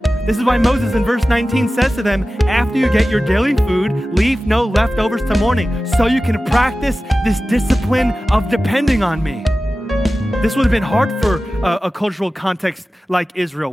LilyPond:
<<
  \new Staff \with { instrumentName = "Grand piano" } { \time 4/4 \key aes \major \tempo 4 = 102 ees''8. c''8. bes'4 bes'4 r8 | aes'8. c''8. bes'8 aes'4 r4 | c''4 ees''4 f''4 aes''4 | g''4. f''2 r8 |
ees''8. des''8. c''4 c''8 bes'4 | }
  \new Staff \with { instrumentName = "Analog synth pad" } { \time 4/4 \key aes \major <aes bes c'>1 | <des f'>1 | <f c' aes'>1 | <g ees' f'>1 |
<c aes bes>1 | }
  \new Staff \with { instrumentName = "Analog synth bass" } { \clef bass \time 4/4 \key aes \major aes,,16 aes,,16 r16 aes,,16 aes,,16 aes,16 aes,,16 r16 aes,,16 r16 aes,16 r16 aes,,16 r16 aes,,16 r16 | des,16 des,16 r16 des,16 des,16 des16 des,16 r16 des,16 r16 des16 r16 des,16 r16 des,16 r16 | f,,16 f,,16 r16 f,,16 f,,16 f,16 f,,16 r16 f,,16 r16 f,16 r16 f,,16 r16 f,,16 r16 | g,,16 g,,16 r16 g,,16 g,,16 g,16 g,,16 r16 g,,16 r16 g,16 r16 g,,16 r16 g,,16 r16 |
aes,,16 aes,,16 r16 aes,,16 aes,,16 aes,16 aes,,16 r16 aes,,16 r16 aes,16 r16 aes,,16 r16 aes,,16 r16 | }
  \new DrumStaff \with { instrumentName = "Drums" } \drummode { \time 4/4 bd4 <bd sn>4 bd4 <bd sn>4 | bd4 <bd sn>4 bd4 <bd sn>4 | bd4 <bd sn>4 bd4 <bd sn>4 | bd4 <bd sn>4 bd4 <bd sn>4 |
bd4 <bd sn>4 bd4 <bd sn>4 | }
>>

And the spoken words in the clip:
This is why Moses in verse 19 says to them, After you get your daily food, leave no leftovers to morning, so you can practice this discipline of depending on me. This would have been hard for a, a cultural context like Israel.